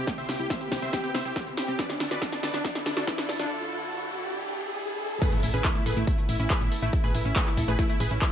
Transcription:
Already playing: string section C3 C4 E4 G4, riser
0.07 synth pluck C4, supersaw synth G4, kick, snare, closed hi-hat, shaker
0.18 fm bass C2, synth pluck C4, supersaw synth C5 E5, closed hi-hat, shaker
0.29 fm bass C2, supersaw synth G4, snare, open hi-hat, shaker
0.39 fm bass C2, synth pluck E4, supersaw synth G4, closed hi-hat, shaker
0.50 synth pluck C4, supersaw synth C5 E5, kick, snare, closed hi-hat, shaker
0.61 synth pluck C4, supersaw synth G4, closed hi-hat, shaker
0.72 fm bass C2, supersaw synth G4, synth pluck C5, kick, snare, open hi-hat, shaker
0.82 fm bass C2, synth pluck C4, supersaw synth C5 E5, closed hi-hat, shaker
0.93 synth pluck C4, supersaw synth G4, kick, snare, closed hi-hat, shaker
1.04 synth pluck C4, supersaw synth G4, closed hi-hat, shaker
1.14 fm bass C2, supersaw synth C5 E5, snare, open hi-hat, shaker
1.25 fm bass C2, synth pluck E4, supersaw synth G4, closed hi-hat, shaker
1.36 synth pluck C4, supersaw synth G4, kick, snare, closed hi-hat, shaker
1.47 fm bass C2, synth pluck C4, closed hi-hat, shaker
1.57 supersaw synth G4, synth pluck C5, snare, open hi-hat, shaker
1.68 fm bass C2, synth pluck C4, supersaw synth G4, closed hi-hat, shaker
1.79 string section D3 D4 E4 A4, synth pluck D4, supersaw synth B4 D5, kick, snare, closed hi-hat, shaker
1.89 fm bass D2, synth pluck D4, supersaw synth D4, snare, closed hi-hat, shaker
2.00 fm bass D2, supersaw synth D4, snare, open hi-hat, shaker
2.11 fm bass D2, synth pluck F#4, supersaw synth B4 D5, snare, closed hi-hat, shaker
2.22 supersaw synth D4, synth pluck D4, kick, snare, closed hi-hat, shaker
2.32 supersaw synth D4, synth pluck D4, snare, closed hi-hat, shaker
2.43 fm bass D2, supersaw synth B4 D5, synth pluck D5, snare, open hi-hat, shaker
2.54 fm bass D2, supersaw synth D4, synth pluck D4, snare, closed hi-hat, shaker
2.64 supersaw synth D4, synth pluck D4, kick, snare, closed hi-hat, shaker
2.75 synth pluck D4, snare, closed hi-hat, shaker
2.86 fm bass D2, supersaw synth D4, snare, open hi-hat, shaker
2.97 fm bass D2, supersaw synth D4, synth pluck F#4, snare, closed hi-hat, shaker
3.07 synth pluck D4, supersaw synth B4 D5, kick, snare, closed hi-hat, shaker
3.18 fm bass D2, supersaw synth D4, synth pluck D4, snare, closed hi-hat, shaker
3.29 synth pluck D5, snare, open hi-hat, shaker
3.39 fm bass D2, supersaw synth D4, synth pluck D4, snare, closed hi-hat, shaker
5.22 synth pluck A3 B4, string section A3 B3 E4, supersaw synth G#4 B4, kick, closed hi-hat, crash, impact, shaker
5.32 fm bass A1, synth pluck A3 E4, supersaw synth E4, closed hi-hat, shaker
5.43 fm bass A1, supersaw synth E4, synth pluck E4, open hi-hat, shaker
5.54 fm bass A1, synth pluck C#4 B4, supersaw synth G#4 B4, closed hi-hat, shaker
5.64 synth pluck A3 E4, supersaw synth E4, kick, clap, closed hi-hat, shaker
5.75 synth pluck A3 E4, supersaw synth E4, closed hi-hat, shaker
5.86 fm bass A1, supersaw synth G#4 B4, synth pluck A4 B4, open hi-hat, shaker
5.97 fm bass A1, synth pluck A3 E4, supersaw synth E4, closed hi-hat, shaker
6.07 synth pluck A3 E4, supersaw synth E4, kick, closed hi-hat, shaker
6.18 synth pluck A3, closed hi-hat, shaker
6.29 fm bass A1, supersaw synth E4, synth pluck E4, open hi-hat, shaker
6.39 fm bass A1, synth pluck C#4 E4, supersaw synth E4, closed hi-hat, shaker
6.50 synth pluck A3 B4, supersaw synth G#4 B4, kick, clap, closed hi-hat, shaker
6.61 fm bass A1, synth pluck A3 E4, supersaw synth E4, closed hi-hat, shaker
6.72 synth pluck A4, open hi-hat, shaker
6.82 fm bass A1, synth pluck A3 E4, supersaw synth E4, closed hi-hat, shaker
6.93 synth pluck A3 E4, supersaw synth E4, kick, closed hi-hat, shaker
7.04 fm bass A1, synth pluck A3 B4, supersaw synth G#4 B4, closed hi-hat, shaker
7.15 fm bass A1, supersaw synth E4, synth pluck E4, open hi-hat, shaker
7.25 fm bass A1, synth pluck C#4 E4, supersaw synth E4, closed hi-hat, shaker
7.36 synth pluck A3 B4, supersaw synth G#4 B4, kick, clap, closed hi-hat, shaker
7.47 synth pluck A3 E4, supersaw synth E4, clap, closed hi-hat, shaker
7.57 fm bass A1, supersaw synth E4, synth pluck E4 A4, kick, open hi-hat, shaker
7.68 fm bass A1, synth pluck A3 B4, supersaw synth G#4 B4, closed hi-hat, shaker
7.79 synth pluck A3 E4, supersaw synth E4, kick, closed hi-hat, shaker
7.90 synth pluck A3 E4, supersaw synth E4, closed hi-hat, shaker
8.00 fm bass A1, supersaw synth G#4 B4, synth pluck B4, open hi-hat, shaker
8.11 fm bass A1, synth pluck C#4 E4, supersaw synth E4, closed hi-hat, shaker
8.22 synth pluck A3, supersaw synth E4, kick, clap, closed hi-hat, shaker

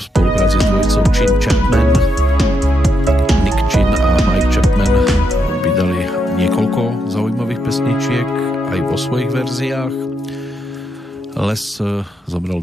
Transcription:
0.15 analog synth bass G#1, analog synth pad G#3 B3 D#4, grand piano B3 D#4 G#4 B4, analog polysynth D#5, kick, closed hi-hat
0.38 analog synth bass G#1, closed hi-hat
0.60 kick, snare, closed hi-hat
0.83 analog synth bass G#1, closed hi-hat
1.05 analog polysynth B4, kick, closed hi-hat
1.28 analog synth bass G#1, closed hi-hat
1.50 analog synth bass B1, analog polysynth B4, kick, snare, closed hi-hat
1.72 analog synth bass C#2, analog synth pad C#3 C#4 E4 G#4, grand piano C#4 E4 G#4 C#5, analog polysynth C#5, closed hi-hat
1.95 kick, closed hi-hat
2.17 analog synth bass C#2, closed hi-hat
2.40 kick, snare, closed hi-hat
2.62 analog synth bass C#2, closed hi-hat
2.85 kick, closed hi-hat
3.07 analog synth bass C#2, grand piano C#4 E4 G#4 C#5 E5, closed hi-hat
3.29 analog synth bass C#2, grand piano G#5, kick, snare, closed hi-hat
3.52 analog synth bass A1, grand piano A5, closed hi-hat
3.74 analog synth bass B1, analog synth pad F#3 B3 D#4, grand piano B3 D#4 F#4 B4, analog polysynth D#5, kick, closed hi-hat
3.96 analog synth bass B1, closed hi-hat
4.18 kick, snare, closed hi-hat
4.41 analog synth bass B1, closed hi-hat
4.63 analog polysynth B4, kick, closed hi-hat
4.86 analog synth bass B1, closed hi-hat
5.08 analog synth bass D#2, analog polysynth B4, kick, snare, clap, closed hi-hat
5.30 analog synth bass E1, analog polysynth C#5, closed hi-hat
5.53 analog synth pad F#3 A3 C#4
7.32 analog synth pad C#3 C#4 E4 G#4

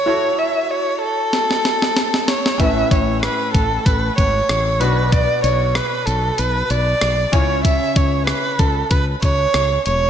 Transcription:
Already playing: erhu C#5
0.06 grand piano E4 F#4 A4 C#5
0.38 erhu E5
0.70 erhu C#5
1.01 erhu A4
1.33 snare
1.51 snare
1.65 snare
1.82 snare
1.97 snare
2.14 snare
2.27 erhu C#5, snare
2.46 snare
2.58 fretless electric bass A1, grand piano A2 C#4 E4 A4 B4, erhu E5, kick, closed hi-hat
2.91 fretless electric bass A1, erhu C#5, kick, closed hi-hat
3.22 erhu B4, cross-stick, closed hi-hat
3.54 fretless electric bass A1, erhu A4, kick, closed hi-hat
3.85 fretless electric bass A1, erhu B4, kick, closed hi-hat
4.16 fretless electric bass G#1, erhu C#5, kick, closed hi-hat
4.49 fretless electric bass A1, cross-stick, closed hi-hat
4.79 fretless electric bass B1, grand piano B2 B3 D4 F#4 B4, erhu B4, closed hi-hat
5.12 erhu D5, kick, closed hi-hat
5.44 fretless electric bass B1, erhu C#5, closed hi-hat
5.75 erhu B4, cross-stick, closed hi-hat
6.06 fretless electric bass B1, erhu A4, closed hi-hat
6.38 fretless electric bass B1, erhu B4, closed hi-hat
6.70 fretless electric bass B1, erhu D5, closed hi-hat
7.01 fretless electric bass B1, cross-stick, closed hi-hat
7.32 fretless electric bass C#2, grand piano C#3 C#4 E4 C#5 G#5, erhu C#5, kick, closed hi-hat
7.64 erhu E5, kick, closed hi-hat
7.96 fretless electric bass C#2, erhu C#5, kick, closed hi-hat
8.27 erhu B4, cross-stick, closed hi-hat
8.59 fretless electric bass C#2, erhu A4, kick, closed hi-hat
8.90 fretless electric bass C#2, erhu B4, kick, closed hi-hat
9.22 fretless electric bass C#2, erhu C#5, kick, closed hi-hat
9.54 fretless electric bass C#2, cross-stick, closed hi-hat
9.85 fretless electric bass E1, erhu C#5, closed hi-hat

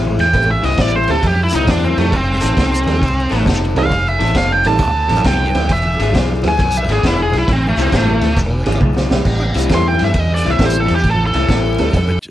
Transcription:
Already playing: fingered electric bass A1, clean electric guitar A2 G3 C4 E4
0.19 fingered electric bass E2, lead electric guitar G5, snare, ride
0.33 fingered electric bass A1, honky-tonk piano A3 C4 E4 G4 B4, kick, snare, ride
0.51 lead electric guitar E5
0.62 fingered electric bass C2, clean electric guitar A2 G3 C4 E4, lead electric guitar D#5, snare, ride
0.77 fingered electric bass A1, clean electric guitar A2 G3 C4 E4, lead electric guitar D5, kick, snare, ride
0.96 lead electric guitar C5
1.08 fingered electric bass D2, honky-tonk piano A3 C4 E4 G4 B4, lead electric guitar A4, snare, ride
1.23 fingered electric bass F2, lead electric guitar G4, kick, snare, ride
1.44 lead electric guitar E4
1.51 fingered electric bass C2, clean electric guitar A2 G3 C4 E4, snare, ride
1.56 lead electric guitar D#4
1.67 fingered electric bass E2, clean electric guitar A2 G3 C4 E4, lead electric guitar D4, kick, snare, ride
1.84 lead electric guitar C4
1.98 fingered electric bass F2, honky-tonk piano G3 C4 D#4 F4 A4, lead electric guitar A3, snare, ride
2.12 fingered electric bass F1, lead electric guitar C4, kick, ride
2.41 fingered electric bass A1, clean electric guitar F3 C4 D#4 A4, snare, ride
2.56 fingered electric bass C2, clean electric guitar F3 C4 D#4 A4, kick, snare, ride
2.87 fingered electric bass D#2, honky-tonk piano G3 C4 D#4 F4 A4, snare, ride
3.01 fingered electric bass C2, kick, ride
3.30 fingered electric bass A1, clean electric guitar F3 C4 D#4 A4, snare, ride
3.45 fingered electric bass F1, clean electric guitar F3 C4 D#4 A4, kick, snare, ride
3.75 fingered electric bass C2, honky-tonk piano G3 C4 D#4 F4 A4, lead electric guitar F5, snare, ride
3.90 fingered electric bass F1, kick, snare, ride
4.09 lead electric guitar E5
4.19 fingered electric bass A1, clean electric guitar F3 C4 D#4 A4, snare, ride
4.34 fingered electric bass F1, clean electric guitar F3 C4 D#4 A4, lead electric guitar F5, kick, snare, ride
4.52 lead electric guitar G5
4.65 fingered electric bass A1, honky-tonk piano G3 C4 D#4 F4 A4, lead electric guitar A5, snare, ride
4.79 fingered electric bass D2, kick, snare, ride
5.09 fingered electric bass A1, clean electric guitar F3 C4 D#4 A4, snare, ride
5.23 fingered electric bass C2, clean electric guitar F3 C4 D#4 A4, lead electric guitar G5, kick, snare, ride
5.54 fingered electric bass D2, honky-tonk piano F3 B3 D4 E4 B4, snare, ride
5.69 fingered electric bass E1, lead electric guitar E5, kick, snare, ride
5.99 fingered electric bass G#1, clean electric guitar E3 D4 F4 G#4, snare, ride
6.14 fingered electric bass B1, clean electric guitar E3 D4 F4 G#4, kick, snare, ride
6.43 fingered electric bass D2, honky-tonk piano F3 B3 D4 E4 G#4, snare, ride
6.48 lead electric guitar G#5
6.59 fingered electric bass B1, kick, snare, ride
6.77 lead electric guitar E5
6.88 fingered electric bass G#1, clean electric guitar E3 D4 F4 G#4, snare, ride
6.92 lead electric guitar G#4
7.03 fingered electric bass E1, clean electric guitar E3 D4 F4 G#4, lead electric guitar E4, kick, snare, ride
7.22 lead electric guitar G#4
7.33 fingered electric bass B1, snare, ride
7.38 lead electric guitar E4
7.48 fingered electric bass A1, kick, snare, ride
7.53 lead electric guitar C4
7.69 lead electric guitar A3
7.77 fingered electric bass C2, clean electric guitar A2 G3 C4 E4, snare, ride
7.82 lead electric guitar C4
7.92 fingered electric bass A1, clean electric guitar A2 G3 C4 E4, kick, snare, ride
7.97 lead electric guitar A3
8.21 fingered electric bass D2, snare, ride
8.36 fingered electric bass E1, kick, snare, ride
8.66 fingered electric bass G#1, clean electric guitar E3 G#3 D4 F4, honky-tonk piano F3 B3 D4 E4 G#4, snare, ride
8.81 fingered electric bass B1, clean electric guitar E3 G#3 D4 F4, kick, high tom
8.97 snare
9.10 fingered electric bass B1, honky-tonk piano G3 B3 C4 E4 G4, snare
9.25 fingered electric bass A1, kick, snare, crash
9.54 fingered electric bass C2, clean electric guitar A2 G3 C4 E4, snare, ride
9.69 fingered electric bass E2, clean electric guitar A2 G3 C4 E4, honky-tonk piano G3 B3 C4 E4 A4, kick, snare, ride
9.75 lead electric guitar C6
9.88 lead electric guitar G5
9.99 fingered electric bass G2, snare, ride
10.04 lead electric guitar E5
10.14 fingered electric bass E2, kick, ride
10.20 lead electric guitar D#5
10.35 lead electric guitar D5
10.44 fingered electric bass C2, clean electric guitar A2 G3 C4 E4, snare, ride
10.51 lead electric guitar E5
10.59 fingered electric bass A1, clean electric guitar A2 G3 C4 E4, honky-tonk piano G3 B3 C4 E4 A4, kick, snare, ride
10.66 lead electric guitar C5
10.80 lead electric guitar A4
10.88 fingered electric bass E2, snare, ride
10.95 lead electric guitar G4
11.04 fingered electric bass A1, kick, snare, ride
11.11 lead electric guitar A4
11.27 lead electric guitar A4
11.33 fingered electric bass C2, clean electric guitar A2 G3 C4 E4, snare, ride
11.49 fingered electric bass A1, clean electric guitar A2 G3 C4 E4, kick, snare, ride
11.78 fingered electric bass D2, honky-tonk piano G3 B3 C4 E4 A4, snare, ride
11.93 fingered electric bass F2, kick, snare, ride

